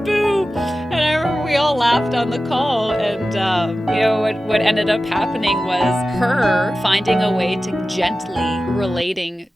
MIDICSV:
0, 0, Header, 1, 2, 480
1, 0, Start_track
1, 0, Key_signature, 4, "major"
1, 0, Tempo, 687285
1, 388, Time_signature, 4, 2, 24, 8
1, 864, Tempo, 660793
1, 2304, Tempo, 642398
1, 6631, End_track
2, 0, Start_track
2, 0, Title_t, "Grand piano"
2, 0, Program_c, 0, 0
2, 0, Control_c, 0, 64, 127
2, 0, Note_on_c, 0, 40, 52
2, 0, Note_on_c, 0, 45, 62
2, 0, Note_on_c, 0, 49, 46
2, 0, Note_on_c, 0, 52, 40
2, 0, Note_on_c, 0, 57, 36
2, 0, Note_on_c, 0, 61, 46
2, 0, Note_on_c, 0, 64, 42
2, 0, Note_on_c, 0, 69, 43
2, 0, Note_on_c, 0, 73, 61
2, 0, Note_on_c, 0, 74, 70
2, 0, Note_on_c, 0, 76, 69
2, 129, Note_off_c, 0, 73, 0
2, 167, Note_on_c, 0, 81, 64
2, 289, Note_off_c, 0, 52, 0
2, 292, Note_off_c, 0, 57, 0
2, 295, Note_off_c, 0, 61, 0
2, 354, Note_off_c, 0, 40, 0
2, 359, Note_off_c, 0, 45, 0
2, 369, Note_off_c, 0, 64, 0
2, 371, Note_off_c, 0, 69, 0
2, 388, Note_on_c, 0, 40, 50
2, 388, Note_on_c, 0, 71, 50
2, 394, Note_on_c, 0, 75, 50
2, 397, Control_c, 0, 64, 0
2, 398, Note_off_c, 0, 76, 0
2, 398, Note_on_c, 0, 80, 68
2, 402, Note_off_c, 0, 49, 0
2, 403, Note_off_c, 0, 74, 0
2, 405, Note_off_c, 0, 81, 0
2, 516, Control_c, 0, 64, 127
2, 632, Note_on_c, 0, 47, 43
2, 856, Note_off_c, 0, 71, 0
2, 858, Note_off_c, 0, 75, 0
2, 867, Note_on_c, 0, 71, 48
2, 869, Note_on_c, 0, 75, 50
2, 871, Note_on_c, 0, 51, 42
2, 873, Note_on_c, 0, 78, 69
2, 884, Note_off_c, 0, 80, 0
2, 1324, Note_off_c, 0, 78, 0
2, 1345, Note_off_c, 0, 47, 0
2, 1347, Note_off_c, 0, 71, 0
2, 1356, Note_on_c, 0, 47, 47
2, 1358, Note_on_c, 0, 71, 51
2, 1363, Note_on_c, 0, 68, 52
2, 1364, Note_on_c, 0, 76, 68
2, 1590, Note_on_c, 0, 52, 48
2, 1802, Note_off_c, 0, 75, 0
2, 1803, Note_off_c, 0, 51, 0
2, 1832, Note_on_c, 0, 59, 53
2, 2054, Note_off_c, 0, 76, 0
2, 2065, Note_on_c, 0, 76, 83
2, 2068, Note_on_c, 0, 69, 55
2, 2074, Note_on_c, 0, 73, 56
2, 2276, Note_off_c, 0, 40, 0
2, 2279, Note_off_c, 0, 47, 0
2, 2280, Note_off_c, 0, 71, 0
2, 2282, Note_off_c, 0, 68, 0
2, 2283, Note_off_c, 0, 52, 0
2, 2292, Note_off_c, 0, 59, 0
2, 2298, Note_on_c, 0, 45, 58
2, 2314, Control_c, 0, 64, 0
2, 2435, Control_c, 0, 64, 127
2, 2556, Note_on_c, 0, 52, 44
2, 2786, Note_off_c, 0, 73, 0
2, 2789, Note_on_c, 0, 61, 49
2, 2791, Note_off_c, 0, 69, 0
2, 2794, Note_on_c, 0, 78, 77
2, 2797, Note_on_c, 0, 73, 52
2, 2802, Note_on_c, 0, 69, 54
2, 2810, Note_off_c, 0, 76, 0
2, 3261, Note_off_c, 0, 52, 0
2, 3264, Note_off_c, 0, 73, 0
2, 3267, Note_on_c, 0, 76, 80
2, 3269, Note_off_c, 0, 69, 0
2, 3272, Note_on_c, 0, 52, 54
2, 3276, Note_on_c, 0, 73, 58
2, 3281, Note_on_c, 0, 69, 56
2, 3290, Note_off_c, 0, 78, 0
2, 3513, Note_on_c, 0, 64, 53
2, 3733, Note_off_c, 0, 61, 0
2, 3750, Note_on_c, 0, 81, 88
2, 3764, Note_on_c, 0, 61, 59
2, 3774, Note_off_c, 0, 76, 0
2, 3985, Note_on_c, 0, 83, 92
2, 4006, Note_off_c, 0, 81, 0
2, 4208, Note_off_c, 0, 45, 0
2, 4212, Note_off_c, 0, 52, 0
2, 4213, Note_off_c, 0, 73, 0
2, 4215, Note_off_c, 0, 69, 0
2, 4217, Note_off_c, 0, 64, 0
2, 4227, Note_off_c, 0, 61, 0
2, 4235, Note_on_c, 0, 81, 91
2, 4238, Note_off_c, 0, 83, 0
2, 4243, Note_on_c, 0, 47, 65
2, 4244, Note_on_c, 0, 78, 69
2, 4250, Note_on_c, 0, 75, 72
2, 4251, Control_c, 0, 64, 0
2, 4377, Control_c, 0, 64, 127
2, 4484, Note_on_c, 0, 54, 51
2, 4678, Note_off_c, 0, 81, 0
2, 4699, Note_on_c, 0, 80, 94
2, 4706, Note_off_c, 0, 75, 0
2, 4710, Note_on_c, 0, 63, 52
2, 4717, Note_on_c, 0, 75, 63
2, 5152, Note_off_c, 0, 80, 0
2, 5160, Note_off_c, 0, 78, 0
2, 5175, Note_off_c, 0, 54, 0
2, 5181, Note_off_c, 0, 75, 0
2, 5186, Note_on_c, 0, 54, 55
2, 5187, Note_on_c, 0, 78, 81
2, 5193, Note_on_c, 0, 75, 62
2, 5200, Note_on_c, 0, 69, 59
2, 5431, Note_on_c, 0, 66, 55
2, 5638, Note_off_c, 0, 63, 0
2, 5672, Note_on_c, 0, 63, 56
2, 5892, Note_on_c, 0, 81, 79
2, 5927, Note_off_c, 0, 78, 0
2, 6116, Note_off_c, 0, 54, 0
2, 6117, Note_off_c, 0, 47, 0
2, 6118, Note_off_c, 0, 75, 0
2, 6122, Note_off_c, 0, 69, 0
2, 6126, Note_off_c, 0, 66, 0
2, 6134, Note_off_c, 0, 63, 0
2, 6140, Note_on_c, 0, 40, 60
2, 6144, Note_on_c, 0, 80, 79
2, 6146, Note_off_c, 0, 81, 0
2, 6155, Control_c, 0, 64, 0
2, 6161, Note_on_c, 0, 71, 55
2, 6294, Control_c, 0, 64, 127
2, 6377, Note_on_c, 0, 47, 51
2, 6631, Note_off_c, 0, 40, 0
2, 6631, Note_off_c, 0, 47, 0
2, 6631, Note_off_c, 0, 71, 0
2, 6631, Note_off_c, 0, 80, 0
2, 6631, End_track
0, 0, End_of_file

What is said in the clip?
Pooh. And I remember we all laughed on the call. And, um, you know, what, what ended up happening was her finding a way to gently relating